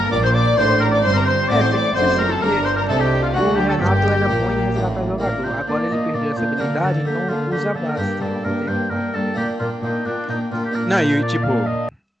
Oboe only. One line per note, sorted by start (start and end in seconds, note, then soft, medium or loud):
0.00 0.11 A#4 medium
0.12 0.24 D5 medium
0.24 0.37 C5 medium
0.35 0.60 D5 medium
0.58 0.80 C5 loud
0.81 0.86 A#4 medium
0.91 0.97 D5 medium
1.02 1.13 C5 medium
1.14 1.25 A#4 medium
1.25 1.49 C5 medium
1.48 1.62 D5 medium
1.60 1.72 C5 medium
1.72 1.95 D5 medium
1.95 2.18 C5 medium
2.18 2.32 A#4 medium
2.30 2.41 A4 medium
2.42 2.67 A#4 medium
2.65 2.76 C5 medium
2.76 2.82 A#4 medium
2.89 3.01 A4 medium
3.00 3.22 G4 medium
3.23 3.28 F4 medium
3.34 3.57 F#4 medium
3.56 3.68 G4 medium
3.69 3.81 A4 medium
3.80 4.74 G4 medium
5.21 5.46 A#4 medium
5.45 5.68 C5 medium
5.68 5.93 D5 medium
5.92 6.16 D#5 medium
6.14 6.38 D5 medium
6.37 6.62 C5 medium
6.61 6.86 A#4 medium
6.85 7.06 A4 medium
7.07 7.31 G4 medium
7.29 7.52 F4 medium
7.52 7.77 G4 medium
7.75 7.87 A4 medium
7.89 7.97 A#4 medium
7.98 8.21 G4 medium
8.21 8.44 A4 medium
8.44 8.70 A#4 medium
8.68 8.92 C5 medium
8.90 9.16 A#4 medium
9.14 9.36 A4 medium
9.37 9.47 G4 medium
9.60 9.70 F4 medium
9.83 10.08 D#4 medium
10.06 10.29 D4 medium
10.30 10.40 D#4 medium
10.53 10.63 F4 medium
10.65 10.76 G4 medium
10.75 10.99 A#4 medium
10.98 11.21 C5 medium
11.22 11.44 D5 medium
11.43 11.68 F5 medium
11.66 11.89 D#5 medium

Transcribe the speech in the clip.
É, porque tem que ser assim, porque o Renato era bom em resgatar jogador. Agora ele perdeu essa habilidade, então usa a base, ó, não tem o que fazer. Não, e tipo,